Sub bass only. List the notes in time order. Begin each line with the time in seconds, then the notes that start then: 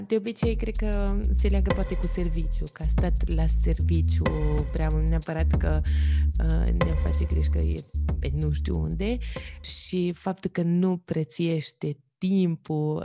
0.74 E1
1.23 B1
1.70 E1
2.19 E1
2.83 A1
3.30 A1
3.79 E2
4.26 A1
4.75 A1
5.39 D2
5.85 D2
6.34 A1
6.81 D2
7.30 D2
7.94 D2
8.41 D2
8.90 A1
9.36 D2
9.85 D2
10.49 D2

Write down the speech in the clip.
de obicei cred că se leagă poate cu serviciu, că a stat la serviciu prea mult, neapărat că uh, ne-am face griji că e pe nu știu unde și faptul că nu prețiește timpul